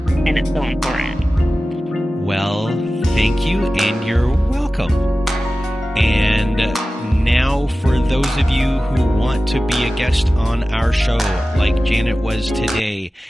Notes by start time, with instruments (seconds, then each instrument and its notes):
Already playing: synth keys D#3 F3 A3 C4 F4
0.06 808-style bass F1, synth keys D#3 F3 A3 C4, kick, closed hi-hat
0.10 synth keys C#4
0.17 synth keys D#4
0.45 closed hi-hat
0.82 clap, closed hi-hat
1.19 808-style bass A1, kick
1.35 808-style bass F1, synth keys D#3 F3 A3 C4, kick
1.40 synth keys F4
1.91 synth keys D#3 F3 A3 C4
1.96 synth keys F4
2.65 synth keys D#3 F3 A3 C4
2.70 synth keys F4
3.02 808-style bass F#1, synth keys F#3 A#3 C#4 F4, kick, crash
3.07 synth keys A#4
3.41 closed hi-hat
3.58 synth keys F#3 A#3 C#4 F4
3.62 synth keys C#5
3.78 clap, closed hi-hat
4.15 808-style bass F#1, kick
4.34 kick
4.52 closed hi-hat
4.87 808-style bass F#1, synth keys F#3 A#3 C#4 F4, kick, closed hi-hat
4.92 synth keys C#5
5.26 synth keys C#6, clap, closed hi-hat
5.45 synth keys A#5
5.64 synth keys F#5, closed hi-hat
5.82 synth keys F5
5.99 808-style bass F#1, synth keys F#3 A#3 B3 D#4, kick, closed hi-hat
6.03 synth keys A#4
6.38 closed hi-hat
6.54 synth keys F#3 A#3 B3 D#4
6.59 synth keys A#4
6.75 clap, closed hi-hat
7.12 808-style bass F#1, kick
7.30 kick
7.49 closed hi-hat
7.68 808-style bass F#2
7.84 808-style bass F#1, synth keys F#3 A#3 B3 D#4, kick, closed hi-hat
7.88 synth keys A#4
8.23 synth keys F#5, clap, closed hi-hat
8.41 808-style bass F#1, synth keys F5, kick
8.60 synth keys D#5, closed hi-hat
8.79 synth keys B4
8.95 808-style bass G#1, synth keys G#3 C4 D#4 F#4, kick, closed hi-hat
8.99 synth keys A#4
9.34 closed hi-hat
9.50 synth keys G#3 C4 D#4 F#4
9.55 synth keys G#4
9.71 clap, closed hi-hat
10.08 808-style bass G#1, kick
10.26 kick
10.45 closed hi-hat
10.82 808-style bass G#1, synth keys D#5, kick, closed hi-hat
11.01 synth keys F5
11.19 synth keys F#5, clap, closed hi-hat
11.38 808-style bass D#2, synth keys D#5
11.54 808-style bass G#1, synth keys G#3 C4 C#4 F4, kick, closed hi-hat
11.58 synth keys C5
11.93 closed hi-hat
12.30 closed hi-hat
12.47 synth keys G#3 C4 C#4 F4
12.51 synth keys G#4
12.67 808-style bass C2, clap, closed hi-hat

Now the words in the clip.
and it's so important. Well, thank you, and you're welcome. And now, for those of you who want to be a guest on our show, like Janet was today,